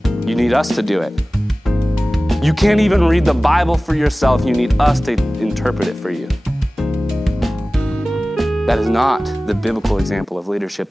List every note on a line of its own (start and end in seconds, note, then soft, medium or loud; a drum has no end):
0.04 0.18 G#1 medium
0.04 1.20 F3 medium
0.04 1.20 A#3 medium
0.04 1.20 D#4 medium
0.04 1.20 G#4 medium
0.04 1.20 A#4 medium
0.04 kick loud
0.04 hi-hat pedal medium
0.04 ride medium
0.22 ride medium
0.38 0.63 D#2 medium
0.38 hi-hat pedal medium
0.54 ride medium
0.69 snare loud
0.69 hi-hat pedal medium
0.69 ride medium
0.86 ride medium
1.02 hi-hat pedal medium
1.18 kick medium
1.18 ride medium
1.33 1.47 G#2 medium
1.33 hi-hat pedal medium
1.33 ride medium
1.50 kick medium
1.50 ride medium
1.65 2.04 G#1 medium
1.65 2.52 F3 medium
1.65 2.52 A#3 medium
1.65 2.52 D#4 medium
1.65 2.52 G#4 medium
1.65 2.52 C5 loud
1.65 hi-hat pedal medium
1.82 ride medium
1.97 2.27 A#5 medium
1.97 hi-hat pedal medium
1.97 ride medium
2.14 2.51 D#2 medium
2.14 kick medium
2.14 ride medium
2.29 2.59 G#5 medium
2.29 kick medium
2.29 snare loud
2.29 hi-hat pedal medium
2.46 ride medium
2.61 2.87 C#2 loud
2.61 3.76 F3 medium
2.61 3.76 A#3 medium
2.61 3.76 D#4 medium
2.61 3.77 G#4 medium
2.61 3.77 C5 medium
2.61 kick loud
2.61 hi-hat pedal medium
2.61 ride medium
2.78 ride medium
2.93 3.69 C#2 medium
2.93 hi-hat pedal medium
3.10 snare soft
3.10 ride medium
3.25 snare loud
3.25 hi-hat pedal medium
3.25 ride medium
3.43 ride medium
3.57 hi-hat pedal medium
3.74 kick medium
3.74 ride medium
3.90 4.03 C#3 loud
3.90 hi-hat pedal medium
3.90 ride medium
4.06 muted upright bass stroke soft
4.06 kick medium
4.06 ride medium
4.22 4.35 G#1 medium
4.22 5.08 F3 medium
4.22 5.08 A#3 medium
4.22 5.08 D#4 medium
4.22 5.08 G#4 medium
4.22 5.08 C5 medium
4.22 hi-hat pedal medium
4.39 4.51 C#3 medium
4.39 ride medium
4.54 muted upright bass stroke soft
4.54 hi-hat pedal medium
4.54 ride medium
4.70 4.83 G#1 medium
4.70 kick medium
4.70 ride medium
4.86 4.99 C2 medium
4.86 kick medium
4.86 snare loud
4.86 hi-hat pedal medium
5.03 muted upright bass stroke soft
5.03 ride medium
5.18 5.31 C#2 medium
5.18 6.33 F3 medium
5.18 6.33 A#3 medium
5.18 6.33 D#4 medium
5.18 6.33 G#4 medium
5.18 6.33 C5 medium
5.18 kick loud
5.18 hi-hat pedal medium
5.18 ride medium
5.34 snare soft
5.34 ride medium
5.50 5.76 G#1 medium
5.50 hi-hat pedal medium
5.66 ride medium
5.82 snare loud
5.82 hi-hat pedal medium
5.82 ride medium
5.98 ride medium
6.13 snare soft
6.13 hi-hat pedal medium
6.30 kick medium
6.30 snare soft
6.30 ride medium
6.45 6.59 C#3 loud
6.45 hi-hat pedal medium
6.45 ride medium
6.61 kick medium
6.61 ride medium
6.77 7.17 C#2 medium
6.77 7.64 F3 medium
6.77 7.64 A#3 medium
6.77 7.65 D#4 medium
6.77 7.65 G#4 medium
6.77 7.65 C5 medium
6.77 hi-hat pedal medium
6.94 ride medium
7.09 7.40 D#5 medium
7.09 hi-hat pedal medium
7.09 ride medium
7.26 7.64 G#1 medium
7.26 kick medium
7.26 ride medium
7.42 7.72 G#5 medium
7.42 kick medium
7.42 snare loud
7.42 hi-hat pedal medium
7.58 ride medium
7.73 7.87 G#1 medium
7.73 8.89 D#3 medium
7.73 8.89 G#3 medium
7.73 8.89 C#4 medium
7.73 8.04 D#4 medium
7.73 8.90 F#4 medium
7.73 8.90 A#4 medium
7.73 kick medium
7.73 crash medium
7.92 8.17 G#1 medium
8.05 8.36 A#4 medium
8.05 hi-hat pedal medium
8.05 ride soft
8.23 muted upright bass stroke soft
8.23 ride soft
8.37 9.03 D#2 medium
8.37 8.83 G#4 medium
8.37 snare loud
8.37 ride medium
8.71 kick medium
8.71 snare soft
8.71 hi-hat pedal medium
8.71 ride soft
8.85 9.79 F#4 medium
8.85 ride soft
9.02 ride medium
9.20 9.45 D#2 medium
9.34 hi-hat pedal medium
9.34 ride soft
9.51 9.64 G#2 medium
9.51 ride soft
9.67 muted upright bass stroke soft
9.67 ride medium
9.84 9.96 F#1 medium
9.84 snare medium
9.99 10.12 G#1 medium
9.99 10.24 D#3 medium
9.99 10.24 G#3 medium
9.99 10.24 C#4 medium
9.99 10.24 F#4 medium
9.99 10.24 G#4 medium
9.99 kick medium
9.99 hi-hat pedal medium
9.99 ride medium
10.16 muted upright bass stroke soft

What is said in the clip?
you need us to do it. You can't even read the Bible for yourself, you need us to interpret it for you. That is not the biblical example of leadership.